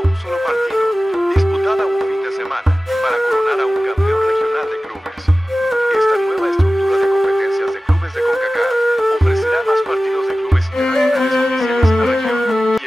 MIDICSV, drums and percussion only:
0, 0, Header, 1, 2, 480
1, 0, Start_track
1, 0, Tempo, 436364
1, 46, Time_signature, 6, 3, 24, 8
1, 14054, End_track
2, 0, Start_track
2, 0, Title_t, "Tombak"
2, 47, Note_on_c, 9, 64, 67
2, 157, Note_off_c, 9, 64, 0
2, 529, Note_on_c, 9, 63, 58
2, 639, Note_off_c, 9, 63, 0
2, 775, Note_on_c, 9, 63, 64
2, 885, Note_off_c, 9, 63, 0
2, 1253, Note_on_c, 9, 63, 65
2, 1363, Note_off_c, 9, 63, 0
2, 1495, Note_on_c, 9, 64, 83
2, 1605, Note_off_c, 9, 64, 0
2, 1969, Note_on_c, 9, 63, 59
2, 2079, Note_off_c, 9, 63, 0
2, 2210, Note_on_c, 9, 63, 66
2, 2320, Note_off_c, 9, 63, 0
2, 2699, Note_on_c, 9, 63, 61
2, 2809, Note_off_c, 9, 63, 0
2, 2930, Note_on_c, 9, 64, 92
2, 3040, Note_off_c, 9, 64, 0
2, 3415, Note_on_c, 9, 63, 56
2, 3525, Note_off_c, 9, 63, 0
2, 3662, Note_on_c, 9, 63, 58
2, 3772, Note_off_c, 9, 63, 0
2, 4136, Note_on_c, 9, 63, 58
2, 4246, Note_off_c, 9, 63, 0
2, 4373, Note_on_c, 9, 64, 62
2, 4483, Note_off_c, 9, 64, 0
2, 4853, Note_on_c, 9, 63, 52
2, 4963, Note_off_c, 9, 63, 0
2, 5094, Note_on_c, 9, 63, 54
2, 5204, Note_off_c, 9, 63, 0
2, 5329, Note_on_c, 9, 63, 48
2, 5439, Note_off_c, 9, 63, 0
2, 5448, Note_on_c, 9, 62, 54
2, 5558, Note_off_c, 9, 62, 0
2, 5565, Note_on_c, 9, 63, 67
2, 5675, Note_off_c, 9, 63, 0
2, 5693, Note_on_c, 9, 62, 70
2, 5803, Note_off_c, 9, 62, 0
2, 5809, Note_on_c, 9, 64, 83
2, 5919, Note_off_c, 9, 64, 0
2, 6295, Note_on_c, 9, 63, 57
2, 6405, Note_off_c, 9, 63, 0
2, 6541, Note_on_c, 9, 63, 62
2, 6651, Note_off_c, 9, 63, 0
2, 7016, Note_on_c, 9, 63, 62
2, 7126, Note_off_c, 9, 63, 0
2, 7249, Note_on_c, 9, 64, 80
2, 7359, Note_off_c, 9, 64, 0
2, 7734, Note_on_c, 9, 63, 63
2, 7844, Note_off_c, 9, 63, 0
2, 7965, Note_on_c, 9, 63, 65
2, 8075, Note_off_c, 9, 63, 0
2, 8446, Note_on_c, 9, 63, 58
2, 8556, Note_off_c, 9, 63, 0
2, 8677, Note_on_c, 9, 64, 90
2, 8787, Note_off_c, 9, 64, 0
2, 9167, Note_on_c, 9, 63, 56
2, 9277, Note_off_c, 9, 63, 0
2, 9407, Note_on_c, 9, 63, 58
2, 9517, Note_off_c, 9, 63, 0
2, 9883, Note_on_c, 9, 63, 53
2, 9993, Note_off_c, 9, 63, 0
2, 10130, Note_on_c, 9, 64, 75
2, 10240, Note_off_c, 9, 64, 0
2, 10363, Note_on_c, 9, 62, 23
2, 10473, Note_off_c, 9, 62, 0
2, 10846, Note_on_c, 9, 63, 58
2, 10956, Note_off_c, 9, 63, 0
2, 11331, Note_on_c, 9, 63, 61
2, 11441, Note_off_c, 9, 63, 0
2, 11569, Note_on_c, 9, 64, 88
2, 11679, Note_off_c, 9, 64, 0
2, 12059, Note_on_c, 9, 63, 55
2, 12169, Note_off_c, 9, 63, 0
2, 12292, Note_on_c, 9, 63, 55
2, 12402, Note_off_c, 9, 63, 0
2, 12778, Note_on_c, 9, 63, 52
2, 12888, Note_off_c, 9, 63, 0
2, 13011, Note_on_c, 9, 64, 96
2, 13121, Note_off_c, 9, 64, 0
2, 13498, Note_on_c, 9, 63, 48
2, 13608, Note_off_c, 9, 63, 0
2, 13742, Note_on_c, 9, 63, 52
2, 13852, Note_off_c, 9, 63, 0
2, 14054, End_track
0, 0, End_of_file